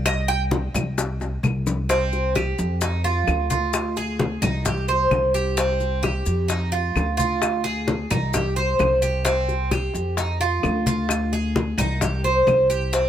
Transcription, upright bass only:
0.00 0.68 C2 loud
0.75 1.40 C2 loud
1.43 2.52 C2 medium
2.59 3.23 F2 loud
3.28 4.36 D2 loud
4.42 5.07 C2 loud
5.11 6.20 C2 loud
6.26 6.91 F2 medium
6.95 8.04 D2 medium
8.11 8.75 C2 medium
8.79 9.88 C2 loud
9.94 10.59 F2 medium
10.64 11.72 D2 loud
11.78 12.43 C2 loud
12.47 13.08 C2 loud

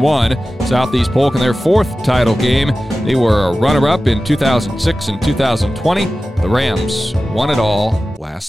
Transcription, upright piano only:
0.81 0.83 C#6 medium
0.85 0.99 D6 loud
0.99 1.21 E6 medium
1.22 1.60 D6 loud
1.98 2.13 A5 medium
2.14 2.37 D5 medium
2.38 2.52 C5 medium
2.53 2.76 C5 medium
2.71 2.74 G#5 medium
2.76 2.91 A5 medium
2.92 3.13 C5 medium
3.14 3.29 C5 medium
3.30 3.53 C5 loud
3.53 3.90 A4 loud
5.07 5.22 A5 medium
5.22 5.44 D5 medium
5.45 5.60 D5 medium
5.61 5.83 C5 loud
5.80 5.82 G#5 medium
5.84 5.99 A5 medium
5.99 6.21 C5 medium
6.23 6.37 C5 medium
6.39 6.61 C5 medium
6.62 6.99 A4 loud
7.34 7.37 A#5 medium
7.39 7.52 F#5 medium
7.39 7.53 B5 medium
7.53 7.75 C#5 medium
7.53 7.76 A5 medium
7.73 7.75 G#5 medium
7.77 8.17 A5 loud

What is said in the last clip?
1. Southeast Polk in their fourth title game. They were a runner-up in 2006 and 2020. The Rams won it all last